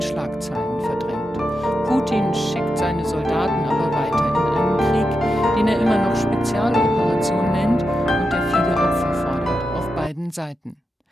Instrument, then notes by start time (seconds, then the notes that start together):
grand piano
Already playing: D2 F3 D4 F4 A4 D5
0.12 A3
0.27 F3
0.41 D4
0.55 A2 A4 A5
0.71 F3
0.84 D4 A#4 A#5
0.98 A3
1.13 F3 A4 A5
1.27 D4
1.34 D1 D2
1.39 D5 D6
1.63 F3 A3 D4 A#4 A#5
1.87 F3 A3 D4 A4 A5
2.11 D1 D2 G4 G5
2.34 F3 A3 D4
2.56 F3 A3 D4 F4 F5
2.79 D1 D2 A4 A5
3.04 A3 C#4 E4
3.25 A3 C#4 E4 G4 G5
3.48 D1 D2 A4 A5
3.70 A3 C#4 E4 A#4 A#5
3.92 A3 C#4 E4 A4 A5
4.13 D1 D2 D5 D6
4.35 A3 D4 F4 A#4 A#5
4.56 A3 D4 F4 A4 A5
4.79 D1 D2 G4 G5
5.01 A3 D4 F4
5.21 A3 D4 F4 F5
5.38 C6
5.43 A#0 A#1 A#4 A#5
5.66 A#3 D4 F4
5.86 A#3 D4 F4 G4 G5
6.09 A#0 A#1
6.31 A#3 D4 F4
6.53 A#3 D4 F4
6.74 D1 D2 A4 A5
6.97 F3 D4 F4
7.21 F3 D4 F4
7.43 D1 D2
7.64 F3 D4 F4
7.87 F3 D4 F4
8.06 A#0 A#1 G6
8.10 G5
8.31 F3 D4 F4 F5 F6
8.54 F3 D4 F4 E5 E6
8.77 A#0 A#1 D5 D6
9.01 F3 D4 F4
9.25 F3 D4 F4
9.41 B0
9.46 B1 B4 B5
9.71 G3 D4 F4
9.96 G3 D4 F4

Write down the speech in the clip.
Schlagzeilen verdrängt. Putin schickt seine Soldaten aber weiter in einen Krieg, den er immer noch Spezialoperation nennt und der viele Opfer fordert, auf beiden Seiten.